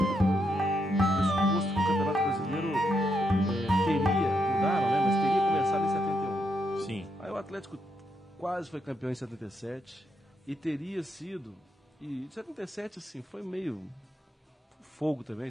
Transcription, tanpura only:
Already playing: G2 D3 G3
0.41 D3
0.89 G3
1.39 G3
1.87 G2
2.38 D3
2.87 G3
3.36 G3
3.85 G2
4.07 D3
4.56 G3
5.02 G3
5.51 G2

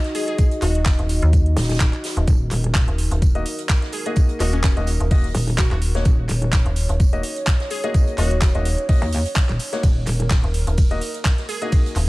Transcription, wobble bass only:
1.57 D#1
1.80 D#1
2.28 D#1
2.51 D#1
5.35 D#1
6.05 D#1
6.29 D#1
9.02 D#2
9.49 D#1
9.83 D#1
10.07 D#1

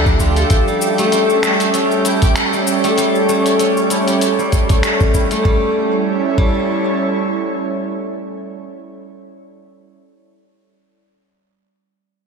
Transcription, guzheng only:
Already playing: A3 D4 E4 A4
0.20 F4
0.37 A4
0.68 G3
0.99 A3
1.12 G3
1.43 A3
1.74 C#4
2.05 E4
2.22 G4
2.53 G3
2.84 A3
2.98 G3
3.29 A3
3.60 C#4
3.90 E4
4.08 G4
4.39 G3
4.70 A3
4.83 C#4
5.14 E4
5.32 A3
5.45 G3
6.38 G3

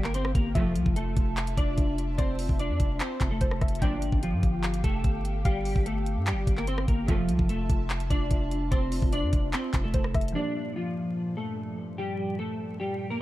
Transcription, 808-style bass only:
Already playing: G1
0.35 G1
0.55 F1
0.76 C2
0.86 F1
1.17 F1
1.57 F1
1.78 F1
2.19 F1
2.49 F1
2.70 F2
2.80 F1
3.21 F1
3.41 F1
3.62 F1
3.82 G1
4.12 G1
4.33 G2
4.43 G1
4.84 F1
5.04 G1
5.45 G1
5.76 G1
6.17 G2
6.32 G1
6.47 G1
6.88 G1
7.08 F1
7.29 C2
7.39 F1
7.70 F1
8.10 F1
8.31 F1
8.72 F1
9.02 F1
9.23 F2
9.33 F1
9.74 F1
9.94 F1
10.15 F1

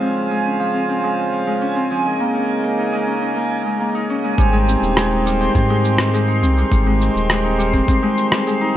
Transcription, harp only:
Already playing: F3 G#3 D#4
0.02 C4
0.31 G#3
0.46 C#4
0.60 F3
0.74 C4
0.89 C4
1.04 G#3
1.33 F3
1.47 G#3
1.61 C#4
1.76 C4
1.91 F3
2.05 G#3
2.20 A#3
2.35 C#4
2.64 A#3
2.78 D#4
2.93 G#3
3.07 C#4
3.22 C#4
3.36 A#3
3.66 G#3
3.80 A#3
3.95 D#4
4.10 C#4
4.24 G#3
4.39 G3
4.53 G#3
4.68 C4
4.97 G#3
5.11 D#4
5.26 G3
5.41 C4
5.56 C4
5.70 G#3
5.99 G3
6.14 G#3
6.28 D#4
6.43 C4
6.57 G3
6.72 G3
6.86 G#3
7.01 C4
7.30 G#3
7.44 D#4
7.59 G3
7.73 C4
7.88 C4
8.03 G#3
8.32 G3
8.47 G#3
8.61 D#4

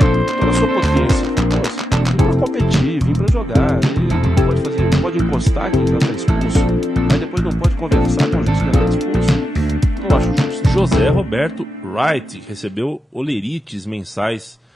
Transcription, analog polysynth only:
0.00 C4 D4 F4 A4
0.41 C4 D4 F4 A4
0.96 C4 D4 F4 A#4
2.19 C4 E4 G4 G#4
2.26 A4
3.55 C4 E4 G4 A4
4.37 C4 E4 G4 A4
5.73 C4 E4 G4 A4
6.55 C4 D4 F4 A4
7.91 C4 D4 F4 A4
8.73 C4 D4 F4 G#4
8.80 A4
10.10 C4 D4 F4 A4
10.91 C4 E4 G4 A4

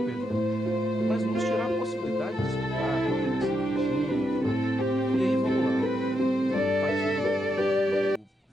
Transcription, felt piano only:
Already playing: G2 B3 G4 B4
0.30 A2
0.65 F4 C5
1.00 A3 F4 C5
1.34 A3 F4 C5
1.69 F4 C5
2.02 A3 F4 C5
2.38 C2
2.74 E4 C5
3.08 G3 E4 C5
3.41 G3 E4 C5
3.76 E4 C5
4.10 G3 C4 E4
4.45 A2
4.78 C4 C5
5.13 G3 C4 C5
5.47 G3 C4 C5
5.82 C4 A4
6.18 G3 C4 C5
6.55 G2
6.89 D4 B4
7.24 G3 D4 B4
7.57 G3 D4 B4
7.92 D4 B4

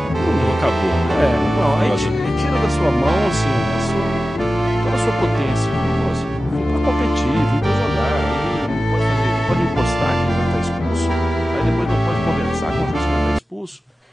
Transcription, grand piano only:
0.05 D#2 E3
0.10 E2 E3 A3 C4 G4
0.90 E2 E3 A3 C4 G4
1.17 D2 D3 A3 C4 F#4
1.43 A1 A2 D3 A3 C4
1.47 F#4
2.05 B1
2.12 C2
2.19 C#2
2.24 D2 D3 F3 A#3 D4 G4
3.03 D2 D3 F3 A#3 D4 G4
3.30 A1 A2 E3 A3 C#4 G4
3.55 E1 E2 E3 A3 C#4 G4
4.35 A1 A2 F3 A3 D4
4.40 A4
5.18 A1 A2 F3 A3 D4 A4
5.45 A1 A2 E3 A3 C#4 G4
5.70 E1 E2 E3 A3 C#4
5.75 G4
6.33 B1
6.38 C2
6.45 C#2
6.50 D2 D3 F3 A3 D4
6.54 A4
7.33 A1 A2 F3 A3 D4 A4
7.61 G1 G2 G3 A#3 D4 A4
7.86 D2 D3 G3 A#3 D4 G4
8.48 F#1
8.55 G1
8.61 G#1
8.66 A1 A2 E3 A3 C#4
8.70 A4
9.48 E1 E2 E3 A3 C#4 A4
9.75 A#1 A#2 F3 A#3 D4 A4
9.99 F1 F2 F3 A#3 D4
10.03 A4
10.79 E2 E3 G3 A#3
10.83 G4
11.59 A#1 A#2 E3 G3 A#3 G4
11.85 A1 A2 E3 A3 C#4 G4
12.11 E1 E2 E3 A3 C#4 G4
12.74 B1
12.80 C2
12.87 C#2 F3
12.92 D2 D3 A3 D4 A4

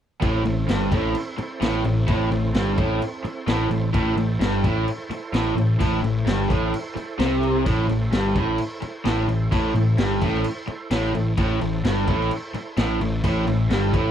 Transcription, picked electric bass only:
0.23 A1
0.46 A1
0.68 G1
0.92 A1
1.39 muted picked electric bass stroke
1.61 A1
1.84 A1
2.08 A1
2.31 A1
2.54 G1
2.78 A1
3.24 muted picked electric bass stroke
3.47 A1
3.70 A1
3.94 A1
4.16 A1
4.40 G1
4.64 A1
5.10 muted picked electric bass stroke
5.33 A1
5.55 A1
5.81 A1
6.03 A1
6.27 G1
6.51 A1
6.96 muted picked electric bass stroke
7.19 C2
7.66 A1
7.90 A1
8.13 G1
8.35 A1
8.83 muted picked electric bass stroke
9.05 A1
9.28 A1
9.52 A1
9.75 A1
9.97 G1
10.21 A1
10.68 muted picked electric bass stroke
10.91 A1
11.15 A1
11.38 A1
11.61 A1
11.84 G1
12.08 A1
12.54 muted picked electric bass stroke
12.77 A1
13.01 A1
13.24 A1
13.47 A1
13.70 G1
13.94 A1

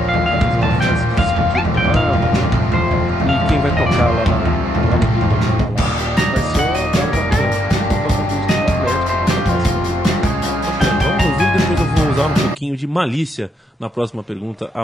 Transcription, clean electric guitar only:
0.09 F5
0.26 F5
0.63 A5
0.81 G5
1.19 F5
1.55 A5
1.77 G5
1.96 F5
2.74 C5
3.29 F5
3.77 D#5
3.86 D5
4.06 C5
4.26 A4
6.17 A#5
6.59 F#5
6.75 D#5
6.95 C#5
7.13 A#4
7.31 A#4
8.49 D#5
8.87 C5
9.09 C5
9.30 G4
9.49 F4
10.81 G5
11.01 G5
11.19 A#5
11.40 G#5

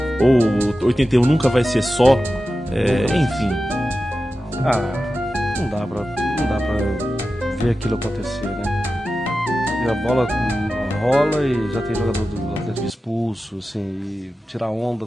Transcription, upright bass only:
Already playing: C2
0.39 A#1
0.60 G#1
0.71 F1
1.01 G#1
1.42 G1
2.05 G1
2.26 F1
2.35 D2
2.67 F1
3.08 C2
3.70 A#1
3.90 G#1
4.01 F1
4.31 G#1
4.72 G1
5.35 G1
5.55 F1
5.66 D2
5.97 A#1
6.17 C2
6.38 C2
6.99 A#1
7.20 G#1
7.30 F1
7.61 G#1
8.02 G1
8.65 G1
8.85 F1
8.95 D2
9.25 A#1
9.67 C2
10.29 A#1
10.49 G#1
10.60 F1
10.91 G#1
11.32 G1
11.94 G1
12.15 F1
12.26 D2
12.57 A#1

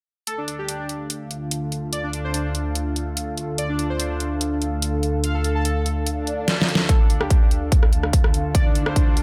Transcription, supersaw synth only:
0.27 A4
0.38 D4
0.48 D4
0.59 G4
0.69 D4
0.79 D4
1.93 D5
2.04 D4
2.13 D4
2.24 C5
2.34 D4
2.45 D4
3.58 D5
3.69 D4
3.79 D4
3.90 C5
4.00 D4
4.10 D4
5.24 F5
5.34 A4
5.44 A4
5.55 A5
5.65 A4
5.76 A4
6.89 A4
7.00 D4
7.10 D4
7.21 G4
7.31 D4
7.42 D4
8.55 D5
8.66 D4
8.76 D4
8.86 C5
8.96 D4
9.07 D4

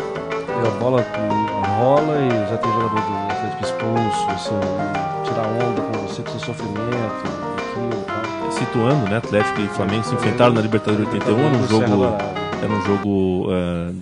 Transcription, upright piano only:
0.00 G3 G4 G5
0.15 C#4 C#5 E5
0.49 G3 G4 G5
0.66 C#4 C#5 E5
0.99 G#3 G#4 G#5
1.15 C4 C5 D#5
1.47 C4 C5 D#5
1.64 G#3 G#4 G#5
1.80 C4 C5 D#5
2.14 F#3 F#4 F#5
2.47 A#3 A#4 C5
2.63 F#3 F#4 F#5
2.80 A3 A4 C5
3.12 F3 F4 F5
3.30 A3 A4 C5
3.63 F3 F4 F5
3.80 G#3 G#4 A#4
4.12 G#3 G#4 A#4
4.29 F3 F4 F5
4.45 G#3 G#4 A#4
4.79 D#3 D#4 D#5
5.12 G3 G4 A#4
5.28 D#3 D#4 D#5
5.44 G3 G4 A#4
5.77 D#3 D#4 D#5
5.94 G3 G4 A#4
6.26 D#3 D#4 D#5
6.60 A#3 A#4 A#5
6.92 G3 G4 G5
7.09 D#4 D#5 D#6
7.42 A#3 A#4 A#5
7.75 G3 G4 G5
8.08 E4 E5 E6
8.40 A#3 A#4 A#5
8.73 G#3 G#4 G#5
8.90 F3 F4 F5
9.23 C4 C5 C6
9.56 G#3 G#4 G#5
9.73 F4 F5 F6
10.06 B3 B4 B5
10.39 G3 G4 G5
10.71 D#4 D#5 D#6
11.04 B3 B4 B5
11.38 F#3 F#4 F#5
11.54 D#3 D#4 D#5
11.87 G#3 G#4 G#5
12.19 F#3 F#4 F#5
12.35 D#4 D#5 D#6
12.68 C4 C5 C6

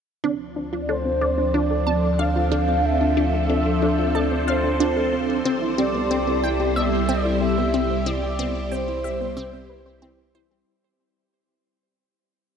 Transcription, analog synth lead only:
0.82 D5
0.89 C5
1.54 D5
2.19 F5
2.84 E5
4.15 D5
4.48 C5
5.78 D5
6.76 E5
7.22 D5
7.41 E5
8.06 D5
8.71 C5

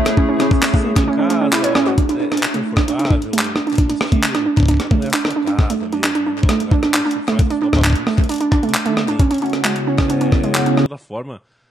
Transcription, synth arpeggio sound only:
0.17 C#4
0.29 C#4
0.40 C#4
0.51 C#4
0.74 A3
0.96 C#4
1.08 C#4
1.19 C#4
1.30 C#4
1.41 C#4
1.53 E4
1.64 C#5
1.75 C#4
1.87 F#4
1.98 D4
2.09 D4
2.20 D4
2.32 D4
2.54 A3
2.77 D4
2.88 D4
2.99 D4
3.11 D4
3.33 A3
3.56 D4
3.67 D4
3.78 D4
3.89 D4
4.12 A3
4.35 D4
4.46 D4
4.57 D4
4.68 D4
4.91 A3
5.14 D4
5.25 D4
5.36 D4
5.47 D4
5.70 A3
5.93 D4
6.04 D4
6.15 D4
6.26 D4
6.49 A3
6.72 D4
6.83 D4
6.94 D4
7.05 D4
7.28 A3
7.50 D4
7.62 D4
7.73 D4
7.84 D4
8.07 A3
8.29 D4
8.41 D4
8.52 D4
8.63 A3
8.86 A3
9.08 D4
9.20 C#4
9.31 C#4
9.42 C#4
9.65 G#3
9.87 C#4
9.99 C#4
10.10 C#4
10.21 C#4
10.44 G#3
10.66 C#4
10.78 C#4

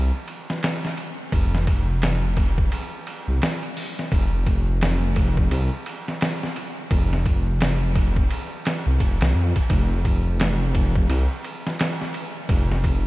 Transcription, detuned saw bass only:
Already playing: C2
1.32 F1
3.28 C2
4.12 F1
5.51 C2
6.91 F1
8.86 C2
9.00 F1
9.21 C2
9.35 F2
9.70 F1
11.09 C2
12.49 F1

